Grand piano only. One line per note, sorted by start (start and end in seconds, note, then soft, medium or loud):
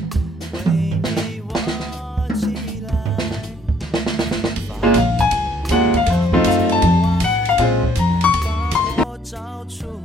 4.83 4.94 G#3 medium
4.83 4.94 A#3 medium
4.83 4.94 C#4 medium
4.83 4.94 F4 loud
4.98 5.20 F5 medium
5.21 5.67 G#5 loud
5.71 5.93 G#3 medium
5.71 5.93 A#3 medium
5.71 5.93 C#4 medium
5.71 5.93 F4 medium
5.71 5.95 F#5 medium
5.97 6.08 F5 medium
6.10 6.44 C5 medium
6.33 6.81 A3 medium
6.33 6.81 C4 medium
6.33 6.81 D#4 medium
6.33 6.81 F4 loud
6.48 6.71 F5 medium
6.72 7.18 A5 loud
7.24 7.47 F#5 loud
7.49 7.60 F5 loud
7.59 7.82 G#3 medium
7.59 7.82 C4 medium
7.59 7.82 C#4 medium
7.59 7.82 F4 medium
7.59 7.95 C5 medium
7.99 8.22 A#5 medium
8.24 8.70 C#6 loud
8.75 8.98 C6 loud
8.98 9.04 A3 medium
8.98 9.04 C4 medium
8.98 9.04 D#4 medium
8.98 9.04 F4 medium
8.98 9.04 A#5 medium